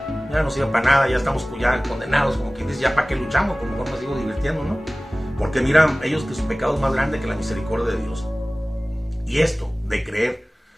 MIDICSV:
0, 0, Header, 1, 8, 480
1, 0, Start_track
1, 0, Key_signature, 3, "major"
1, 0, Tempo, 504202
1, 317, Time_signature, 4, 2, 24, 8
1, 10251, End_track
2, 0, Start_track
2, 0, Title_t, "Soft synth lead"
2, 0, Program_c, 0, 80
2, 0, Note_on_c, 0, 76, 113
2, 284, Note_off_c, 0, 76, 0
2, 320, Note_on_c, 0, 73, 109
2, 800, Note_on_c, 0, 71, 99
2, 814, Note_off_c, 0, 73, 0
2, 1274, Note_off_c, 0, 71, 0
2, 1280, Note_on_c, 0, 69, 100
2, 2000, Note_on_c, 0, 71, 103
2, 2015, Note_off_c, 0, 69, 0
2, 2474, Note_off_c, 0, 71, 0
2, 2480, Note_on_c, 0, 71, 86
2, 2587, Note_off_c, 0, 71, 0
2, 2720, Note_on_c, 0, 73, 97
2, 2942, Note_off_c, 0, 73, 0
2, 2960, Note_on_c, 0, 73, 103
2, 5560, Note_off_c, 0, 73, 0
2, 6077, Note_on_c, 0, 73, 86
2, 6211, Note_off_c, 0, 73, 0
2, 6437, Note_on_c, 0, 73, 103
2, 9539, Note_off_c, 0, 73, 0
2, 10251, End_track
3, 0, Start_track
3, 0, Title_t, "Analog synth pad"
3, 0, Program_c, 1, 89
3, 0, Note_on_c, 1, 57, 80
3, 0, Note_on_c, 1, 61, 74
3, 0, Note_on_c, 1, 66, 88
3, 1962, Note_off_c, 1, 57, 0
3, 1962, Note_off_c, 1, 61, 0
3, 1962, Note_off_c, 1, 66, 0
3, 1998, Note_on_c, 1, 61, 74
3, 1999, Note_on_c, 1, 54, 80
3, 1999, Note_on_c, 1, 68, 72
3, 1999, Note_on_c, 1, 69, 90
3, 6040, Note_off_c, 1, 54, 0
3, 6040, Note_off_c, 1, 61, 0
3, 6040, Note_off_c, 1, 68, 0
3, 6040, Note_off_c, 1, 69, 0
3, 6076, Note_on_c, 1, 66, 72
3, 6077, Note_on_c, 1, 64, 71
3, 6078, Note_on_c, 1, 57, 79
3, 6078, Note_on_c, 1, 73, 84
3, 9179, Note_off_c, 1, 64, 0
3, 9179, Note_off_c, 1, 66, 0
3, 9180, Note_off_c, 1, 57, 0
3, 9180, Note_off_c, 1, 73, 0
3, 10251, End_track
4, 0, Start_track
4, 0, Title_t, "Synth pluck"
4, 0, Program_c, 2, 84
4, 78, Note_on_c, 2, 61, 80
4, 214, Note_off_c, 2, 61, 0
4, 318, Note_on_c, 2, 64, 95
4, 454, Note_off_c, 2, 64, 0
4, 558, Note_on_c, 2, 64, 82
4, 694, Note_off_c, 2, 64, 0
4, 798, Note_on_c, 2, 66, 84
4, 934, Note_off_c, 2, 66, 0
4, 1038, Note_on_c, 2, 64, 79
4, 1174, Note_off_c, 2, 64, 0
4, 1279, Note_on_c, 2, 66, 90
4, 1415, Note_off_c, 2, 66, 0
4, 1519, Note_on_c, 2, 64, 77
4, 1655, Note_off_c, 2, 64, 0
4, 1758, Note_on_c, 2, 66, 85
4, 1894, Note_off_c, 2, 66, 0
4, 1998, Note_on_c, 2, 61, 81
4, 2134, Note_off_c, 2, 61, 0
4, 2238, Note_on_c, 2, 64, 92
4, 2374, Note_off_c, 2, 64, 0
4, 2478, Note_on_c, 2, 64, 81
4, 2614, Note_off_c, 2, 64, 0
4, 2718, Note_on_c, 2, 66, 77
4, 2854, Note_off_c, 2, 66, 0
4, 2958, Note_on_c, 2, 64, 76
4, 3094, Note_off_c, 2, 64, 0
4, 3197, Note_on_c, 2, 66, 86
4, 3334, Note_off_c, 2, 66, 0
4, 3438, Note_on_c, 2, 64, 76
4, 3574, Note_off_c, 2, 64, 0
4, 3678, Note_on_c, 2, 66, 81
4, 3814, Note_off_c, 2, 66, 0
4, 3918, Note_on_c, 2, 61, 78
4, 4054, Note_off_c, 2, 61, 0
4, 4158, Note_on_c, 2, 64, 95
4, 4294, Note_off_c, 2, 64, 0
4, 4398, Note_on_c, 2, 64, 80
4, 4534, Note_off_c, 2, 64, 0
4, 4638, Note_on_c, 2, 66, 79
4, 4774, Note_off_c, 2, 66, 0
4, 4878, Note_on_c, 2, 64, 78
4, 5014, Note_off_c, 2, 64, 0
4, 5118, Note_on_c, 2, 66, 88
4, 5254, Note_off_c, 2, 66, 0
4, 5358, Note_on_c, 2, 64, 75
4, 5494, Note_off_c, 2, 64, 0
4, 5598, Note_on_c, 2, 66, 86
4, 5734, Note_off_c, 2, 66, 0
4, 5838, Note_on_c, 2, 61, 81
4, 5974, Note_off_c, 2, 61, 0
4, 6077, Note_on_c, 2, 57, 74
4, 6115, Note_on_c, 2, 61, 72
4, 6153, Note_on_c, 2, 64, 70
4, 6191, Note_on_c, 2, 69, 72
4, 6211, Note_off_c, 2, 57, 0
4, 6231, Note_off_c, 2, 61, 0
4, 6252, Note_off_c, 2, 64, 0
4, 6272, Note_off_c, 2, 69, 0
4, 6437, Note_on_c, 2, 57, 71
4, 6475, Note_on_c, 2, 61, 69
4, 6514, Note_on_c, 2, 64, 71
4, 6552, Note_on_c, 2, 69, 70
4, 9540, Note_off_c, 2, 57, 0
4, 9578, Note_off_c, 2, 61, 0
4, 9616, Note_off_c, 2, 64, 0
4, 9654, Note_off_c, 2, 69, 0
4, 10251, End_track
5, 0, Start_track
5, 0, Title_t, "Tine electric piano"
5, 0, Program_c, 3, 4
5, 78, Note_on_c, 3, 61, 64
5, 78, Note_on_c, 3, 64, 79
5, 79, Note_on_c, 3, 57, 69
5, 230, Note_off_c, 3, 57, 0
5, 230, Note_off_c, 3, 61, 0
5, 230, Note_off_c, 3, 64, 0
5, 558, Note_on_c, 3, 61, 64
5, 559, Note_on_c, 3, 57, 72
5, 559, Note_on_c, 3, 64, 82
5, 710, Note_off_c, 3, 57, 0
5, 710, Note_off_c, 3, 61, 0
5, 710, Note_off_c, 3, 64, 0
5, 1039, Note_on_c, 3, 57, 72
5, 1039, Note_on_c, 3, 61, 64
5, 1039, Note_on_c, 3, 64, 79
5, 1190, Note_off_c, 3, 57, 0
5, 1190, Note_off_c, 3, 61, 0
5, 1190, Note_off_c, 3, 64, 0
5, 1518, Note_on_c, 3, 57, 71
5, 1518, Note_on_c, 3, 64, 83
5, 1519, Note_on_c, 3, 61, 66
5, 1669, Note_off_c, 3, 64, 0
5, 1670, Note_off_c, 3, 57, 0
5, 1670, Note_off_c, 3, 61, 0
5, 1998, Note_on_c, 3, 57, 74
5, 1998, Note_on_c, 3, 61, 67
5, 1998, Note_on_c, 3, 66, 81
5, 2382, Note_off_c, 3, 57, 0
5, 2382, Note_off_c, 3, 61, 0
5, 2382, Note_off_c, 3, 66, 0
5, 2477, Note_on_c, 3, 57, 70
5, 2477, Note_on_c, 3, 61, 65
5, 2477, Note_on_c, 3, 69, 78
5, 2629, Note_off_c, 3, 57, 0
5, 2629, Note_off_c, 3, 61, 0
5, 2629, Note_off_c, 3, 69, 0
5, 2957, Note_on_c, 3, 57, 71
5, 2957, Note_on_c, 3, 61, 67
5, 2957, Note_on_c, 3, 66, 80
5, 3109, Note_off_c, 3, 57, 0
5, 3109, Note_off_c, 3, 61, 0
5, 3109, Note_off_c, 3, 66, 0
5, 3437, Note_on_c, 3, 57, 70
5, 3437, Note_on_c, 3, 61, 65
5, 3437, Note_on_c, 3, 66, 77
5, 3589, Note_off_c, 3, 57, 0
5, 3589, Note_off_c, 3, 61, 0
5, 3589, Note_off_c, 3, 66, 0
5, 3917, Note_on_c, 3, 57, 83
5, 3917, Note_on_c, 3, 61, 74
5, 3917, Note_on_c, 3, 66, 91
5, 4069, Note_off_c, 3, 57, 0
5, 4069, Note_off_c, 3, 61, 0
5, 4069, Note_off_c, 3, 66, 0
5, 4398, Note_on_c, 3, 57, 83
5, 4398, Note_on_c, 3, 61, 74
5, 4398, Note_on_c, 3, 66, 93
5, 4549, Note_off_c, 3, 66, 0
5, 4550, Note_off_c, 3, 57, 0
5, 4550, Note_off_c, 3, 61, 0
5, 4877, Note_on_c, 3, 57, 84
5, 4877, Note_on_c, 3, 61, 77
5, 4877, Note_on_c, 3, 66, 92
5, 5029, Note_off_c, 3, 57, 0
5, 5029, Note_off_c, 3, 61, 0
5, 5029, Note_off_c, 3, 66, 0
5, 5357, Note_on_c, 3, 57, 83
5, 5357, Note_on_c, 3, 61, 74
5, 5357, Note_on_c, 3, 66, 93
5, 5509, Note_off_c, 3, 57, 0
5, 5509, Note_off_c, 3, 61, 0
5, 5509, Note_off_c, 3, 66, 0
5, 5837, Note_on_c, 3, 57, 78
5, 5837, Note_on_c, 3, 61, 72
5, 5837, Note_on_c, 3, 66, 87
5, 5989, Note_off_c, 3, 57, 0
5, 5989, Note_off_c, 3, 61, 0
5, 5989, Note_off_c, 3, 66, 0
5, 6059, Note_on_c, 3, 57, 78
5, 6078, Note_on_c, 3, 61, 68
5, 6097, Note_on_c, 3, 64, 85
5, 6201, Note_off_c, 3, 57, 0
5, 6212, Note_off_c, 3, 61, 0
5, 6222, Note_off_c, 3, 64, 0
5, 6420, Note_on_c, 3, 57, 77
5, 6439, Note_on_c, 3, 61, 71
5, 6458, Note_on_c, 3, 64, 83
5, 9523, Note_off_c, 3, 57, 0
5, 9541, Note_off_c, 3, 61, 0
5, 9560, Note_off_c, 3, 64, 0
5, 10251, End_track
6, 0, Start_track
6, 0, Title_t, "Analog synth bass"
6, 0, Program_c, 4, 38
6, 78, Note_on_c, 4, 32, 85
6, 168, Note_off_c, 4, 32, 0
6, 318, Note_on_c, 4, 33, 111
6, 408, Note_off_c, 4, 33, 0
6, 558, Note_on_c, 4, 45, 101
6, 648, Note_off_c, 4, 45, 0
6, 797, Note_on_c, 4, 33, 98
6, 887, Note_off_c, 4, 33, 0
6, 1035, Note_on_c, 4, 33, 93
6, 1126, Note_off_c, 4, 33, 0
6, 1158, Note_on_c, 4, 33, 91
6, 1247, Note_off_c, 4, 33, 0
6, 1278, Note_on_c, 4, 33, 108
6, 1368, Note_off_c, 4, 33, 0
6, 1519, Note_on_c, 4, 33, 94
6, 1608, Note_off_c, 4, 33, 0
6, 1637, Note_on_c, 4, 33, 102
6, 1727, Note_off_c, 4, 33, 0
6, 1758, Note_on_c, 4, 33, 97
6, 1847, Note_off_c, 4, 33, 0
6, 1998, Note_on_c, 4, 30, 101
6, 2267, Note_off_c, 4, 30, 0
6, 2477, Note_on_c, 4, 42, 92
6, 2567, Note_off_c, 4, 42, 0
6, 2718, Note_on_c, 4, 30, 95
6, 2807, Note_off_c, 4, 30, 0
6, 2955, Note_on_c, 4, 30, 94
6, 3045, Note_off_c, 4, 30, 0
6, 3078, Note_on_c, 4, 30, 95
6, 3167, Note_off_c, 4, 30, 0
6, 3200, Note_on_c, 4, 30, 103
6, 3289, Note_off_c, 4, 30, 0
6, 3437, Note_on_c, 4, 30, 91
6, 3527, Note_off_c, 4, 30, 0
6, 3557, Note_on_c, 4, 30, 98
6, 3647, Note_off_c, 4, 30, 0
6, 3678, Note_on_c, 4, 30, 101
6, 3768, Note_off_c, 4, 30, 0
6, 3917, Note_on_c, 4, 28, 82
6, 4007, Note_off_c, 4, 28, 0
6, 4157, Note_on_c, 4, 30, 113
6, 4247, Note_off_c, 4, 30, 0
6, 4398, Note_on_c, 4, 42, 96
6, 4488, Note_off_c, 4, 42, 0
6, 4638, Note_on_c, 4, 30, 97
6, 4727, Note_off_c, 4, 30, 0
6, 4875, Note_on_c, 4, 30, 104
6, 4966, Note_off_c, 4, 30, 0
6, 4997, Note_on_c, 4, 30, 94
6, 5087, Note_off_c, 4, 30, 0
6, 5120, Note_on_c, 4, 30, 98
6, 5209, Note_off_c, 4, 30, 0
6, 5359, Note_on_c, 4, 30, 94
6, 5448, Note_off_c, 4, 30, 0
6, 5478, Note_on_c, 4, 30, 90
6, 5567, Note_off_c, 4, 30, 0
6, 5598, Note_on_c, 4, 30, 94
6, 5688, Note_off_c, 4, 30, 0
6, 5838, Note_on_c, 4, 32, 83
6, 5928, Note_off_c, 4, 32, 0
6, 6078, Note_on_c, 4, 33, 96
6, 6211, Note_off_c, 4, 33, 0
6, 6438, Note_on_c, 4, 33, 94
6, 9540, Note_off_c, 4, 33, 0
6, 10251, End_track
7, 0, Start_track
7, 0, Title_t, "Downlifter"
7, 0, Program_c, 5, 103
7, 0, Note_on_c, 5, 60, 87
7, 2238, Note_off_c, 5, 60, 0
7, 10251, End_track
8, 0, Start_track
8, 0, Title_t, "Drums"
8, 318, Note_on_c, 9, 36, 112
8, 413, Note_off_c, 9, 36, 0
8, 799, Note_on_c, 9, 38, 108
8, 894, Note_off_c, 9, 38, 0
8, 1035, Note_on_c, 9, 36, 85
8, 1130, Note_off_c, 9, 36, 0
8, 1519, Note_on_c, 9, 36, 77
8, 1614, Note_off_c, 9, 36, 0
8, 1757, Note_on_c, 9, 38, 97
8, 1852, Note_off_c, 9, 38, 0
8, 2237, Note_on_c, 9, 36, 115
8, 2333, Note_off_c, 9, 36, 0
8, 2717, Note_on_c, 9, 38, 106
8, 2813, Note_off_c, 9, 38, 0
8, 2954, Note_on_c, 9, 36, 82
8, 3050, Note_off_c, 9, 36, 0
8, 3200, Note_on_c, 9, 36, 93
8, 3295, Note_off_c, 9, 36, 0
8, 3677, Note_on_c, 9, 38, 96
8, 3772, Note_off_c, 9, 38, 0
8, 4157, Note_on_c, 9, 36, 110
8, 4252, Note_off_c, 9, 36, 0
8, 4637, Note_on_c, 9, 38, 106
8, 4733, Note_off_c, 9, 38, 0
8, 4875, Note_on_c, 9, 36, 84
8, 4970, Note_off_c, 9, 36, 0
8, 5120, Note_on_c, 9, 36, 89
8, 5215, Note_off_c, 9, 36, 0
8, 5358, Note_on_c, 9, 36, 77
8, 5454, Note_off_c, 9, 36, 0
8, 5597, Note_on_c, 9, 38, 96
8, 5692, Note_off_c, 9, 38, 0
8, 6077, Note_on_c, 9, 36, 95
8, 6077, Note_on_c, 9, 38, 79
8, 6173, Note_off_c, 9, 36, 0
8, 6173, Note_off_c, 9, 38, 0
8, 6438, Note_on_c, 9, 36, 102
8, 6438, Note_on_c, 9, 49, 80
8, 6533, Note_off_c, 9, 36, 0
8, 6533, Note_off_c, 9, 49, 0
8, 10251, End_track
0, 0, End_of_file